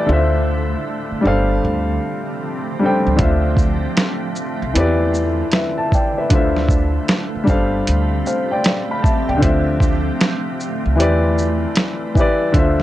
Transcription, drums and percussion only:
3.19 kick, closed hi-hat
3.57 kick, shaker
3.97 snare, closed hi-hat
4.36 shaker
4.76 closed hi-hat
5.14 shaker
5.52 snare, closed hi-hat
5.92 kick, shaker
6.30 kick, closed hi-hat
6.57 snare
6.69 kick, shaker
7.08 snare, closed hi-hat
7.47 kick, shaker
7.87 closed hi-hat
8.26 shaker
8.64 snare, closed hi-hat
9.04 kick, shaker
9.42 kick, closed hi-hat
9.80 kick, shaker
10.21 snare, closed hi-hat
10.60 shaker
11.00 closed hi-hat
11.38 shaker
11.76 snare, closed hi-hat
12.15 kick, shaker
12.54 kick, closed hi-hat

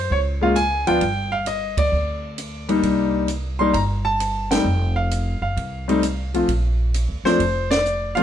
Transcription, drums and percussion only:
0.11 kick
0.56 hi-hat pedal, ride
0.87 ride
1.01 kick, ride
1.46 hi-hat pedal, ride
1.77 kick, ride
2.38 hi-hat pedal, ride
2.69 ride
2.83 kick, ride
3.28 hi-hat pedal, ride
3.74 kick, ride
4.20 hi-hat pedal, ride
4.51 snare, ride
5.11 hi-hat pedal, ride
5.57 kick, ride
5.89 ride
6.03 hi-hat pedal, ride
6.34 ride
6.48 kick, ride
6.94 hi-hat pedal, ride
7.25 snare
7.40 kick, ride
7.71 snare, ride
7.85 hi-hat pedal
8.17 ride

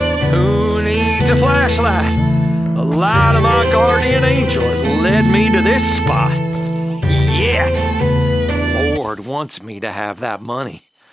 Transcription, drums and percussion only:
0.22 darbuka dum
0.47 darbuka ka
0.71 darbuka tek
0.83 darbuka ka
1.20 darbuka dum
1.69 darbuka tek
1.93 darbuka ka
2.04 darbuka ka
2.17 darbuka dum
2.41 darbuka ka
2.66 darbuka tek
2.77 darbuka ka
2.89 darbuka ka
3.13 darbuka dum
3.27 darbuka ka
3.62 darbuka tek
3.75 darbuka ka
3.87 darbuka ka
4.11 darbuka dum
4.36 darbuka ka
4.60 darbuka tek
4.72 darbuka ka
5.09 darbuka dum
5.21 darbuka ka
5.57 darbuka tek
5.82 darbuka ka
6.06 darbuka dum
6.30 darbuka ka
6.55 darbuka tek
6.67 darbuka ka
7.03 darbuka dum
7.16 darbuka ka
7.52 darbuka tek
7.65 darbuka ka
7.78 darbuka ka
8.01 darbuka dum
8.50 darbuka tek
8.62 darbuka ka

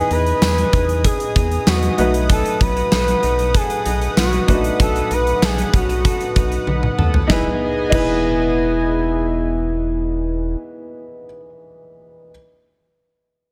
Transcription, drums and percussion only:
0.11 closed hi-hat
0.26 closed hi-hat
0.42 snare, tambourine
0.58 closed hi-hat
0.73 kick, closed hi-hat
0.89 closed hi-hat
1.05 kick, closed hi-hat
1.20 closed hi-hat
1.36 kick, closed hi-hat
1.51 closed hi-hat
1.67 snare, tambourine
1.82 closed hi-hat
1.98 closed hi-hat
2.14 closed hi-hat
2.29 kick, closed hi-hat
2.46 closed hi-hat
2.61 kick, closed hi-hat
2.77 closed hi-hat
2.92 snare, tambourine
3.08 closed hi-hat
3.23 closed hi-hat
3.39 closed hi-hat
3.55 kick, closed hi-hat
3.70 closed hi-hat
3.86 closed hi-hat
4.02 closed hi-hat
4.17 snare, tambourine
4.33 closed hi-hat
4.48 kick, closed hi-hat
4.64 closed hi-hat
4.80 kick, closed hi-hat
4.96 closed hi-hat
5.11 closed hi-hat
5.27 closed hi-hat
5.42 snare, tambourine
5.58 closed hi-hat
5.74 kick, closed hi-hat
5.90 closed hi-hat
6.05 kick, closed hi-hat
6.21 closed hi-hat
6.36 kick, closed hi-hat
6.52 closed hi-hat
6.67 high tom
6.83 mid tom
6.99 mid tom
7.14 floor tom
7.30 kick, snare
7.92 kick, crash

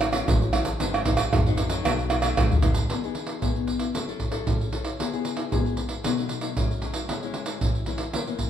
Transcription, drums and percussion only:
0.01 pandeiro, tamborim, shaker
0.13 pandeiro, tamborim, shaker
0.28 pandeiro, shaker, surdo
0.42 pandeiro, shaker
0.53 pandeiro, tamborim, shaker
0.65 pandeiro, shaker
0.80 pandeiro, shaker, surdo
0.94 pandeiro, tamborim, shaker
1.05 pandeiro, surdo
1.17 pandeiro, tamborim, shaker
1.33 pandeiro, tamborim, shaker, surdo
1.46 pandeiro, shaker
1.57 pandeiro, shaker
1.70 pandeiro, shaker
1.85 pandeiro, tamborim, shaker, surdo
1.99 pandeiro, shaker
2.10 pandeiro, tamborim, shaker
2.22 pandeiro, tamborim, shaker
2.37 pandeiro, tamborim, shaker, surdo
2.52 surdo, pandeiro, shaker
2.62 pandeiro, shaker, surdo
2.74 pandeiro, shaker, surdo
2.90 pandeiro, surdo
3.04 pandeiro
3.15 pandeiro
3.27 pandeiro
3.42 pandeiro, surdo
3.56 pandeiro
3.67 pandeiro
3.79 pandeiro
3.95 pandeiro, surdo
4.09 pandeiro
4.20 pandeiro, surdo
4.32 pandeiro
4.47 pandeiro, surdo
4.61 pandeiro
4.73 pandeiro
4.85 pandeiro
5.00 pandeiro, surdo
5.14 pandeiro
5.25 pandeiro
5.37 pandeiro
5.52 pandeiro, surdo
5.66 pandeiro
5.77 pandeiro
5.89 pandeiro
6.04 pandeiro, surdo
6.18 pandeiro
6.29 pandeiro
6.41 pandeiro
6.57 pandeiro, surdo
6.71 pandeiro
6.82 pandeiro
6.94 pandeiro
7.09 pandeiro, surdo
7.23 pandeiro
7.34 pandeiro
7.46 pandeiro
7.61 pandeiro, surdo
7.75 pandeiro
7.86 pandeiro
7.98 pandeiro
8.13 pandeiro, surdo
8.27 pandeiro
8.39 pandeiro, surdo

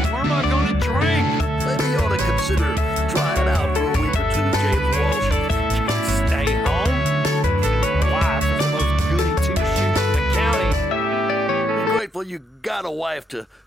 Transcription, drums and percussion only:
0.04 kick, closed hi-hat
0.24 high tom
0.63 mid tom
0.82 kick, mid tom
1.01 floor tom
1.40 kick, closed hi-hat
1.60 closed hi-hat
1.79 snare, closed hi-hat
1.98 kick, closed hi-hat
2.18 snare, closed hi-hat
2.38 closed hi-hat
2.57 kick, closed hi-hat
2.77 kick, closed hi-hat
2.96 closed hi-hat
3.15 snare, closed hi-hat
3.35 closed hi-hat
3.55 kick, closed hi-hat
3.75 closed hi-hat
3.94 kick, closed hi-hat
4.13 kick, closed hi-hat
4.34 closed hi-hat
4.53 snare, closed hi-hat
4.72 kick, closed hi-hat
4.92 closed hi-hat
5.12 closed hi-hat
5.31 kick, closed hi-hat
5.50 kick, closed hi-hat
5.70 closed hi-hat
5.89 snare, closed hi-hat
6.08 closed hi-hat
6.27 kick, closed hi-hat
6.47 closed hi-hat
6.66 kick, closed hi-hat
6.85 kick, closed hi-hat
7.06 closed hi-hat
7.25 snare, closed hi-hat
7.44 kick, closed hi-hat
7.63 closed hi-hat
7.83 closed hi-hat
8.01 kick, closed hi-hat
8.21 kick, closed hi-hat
8.41 closed hi-hat
8.60 snare, closed hi-hat
8.79 closed hi-hat
8.98 kick, snare, closed hi-hat
9.18 snare, closed hi-hat
9.37 kick, closed hi-hat
9.56 kick, closed hi-hat
9.76 snare, closed hi-hat
9.95 snare, closed hi-hat
10.14 kick, closed hi-hat
10.33 closed hi-hat
10.53 closed hi-hat
10.71 kick, snare, closed hi-hat

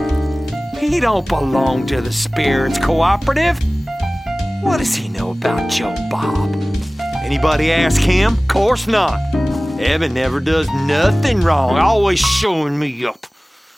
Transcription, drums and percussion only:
0.09 ride
0.48 hi-hat pedal, ride
0.73 snare
0.87 ride
1.26 hi-hat pedal, ride
1.66 ride
1.91 kick
2.05 hi-hat pedal, ride
2.44 ride
2.69 snare
2.82 hi-hat pedal, ride
3.08 kick
3.21 snare, ride
3.47 kick
3.61 hi-hat pedal, ride
3.99 ride
4.39 hi-hat pedal, ride
4.78 ride
5.18 hi-hat pedal, ride
5.44 ride
5.58 ride
5.96 hi-hat pedal, ride
6.22 ride
6.35 ride
6.60 snare
6.74 hi-hat pedal, ride
6.99 ride
7.13 ride
7.51 hi-hat pedal, ride
7.90 ride
8.16 snare
8.29 hi-hat pedal, ride
8.55 snare
8.68 ride
8.94 snare
9.08 hi-hat pedal, ride
9.32 ride
9.47 ride
9.85 hi-hat pedal, ride
10.10 ride
10.24 snare, ride
10.50 kick
10.63 hi-hat pedal, ride
10.77 snare
10.88 snare, ride
11.02 ride
11.28 kick
11.41 hi-hat pedal, ride
11.81 ride
12.20 hi-hat pedal, ride

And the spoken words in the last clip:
He don't belong to the Spirits Cooperative. What does he know about Joe Bob? Anybody ask him? Course not. Ebon never does nothing wrong, always showing me up.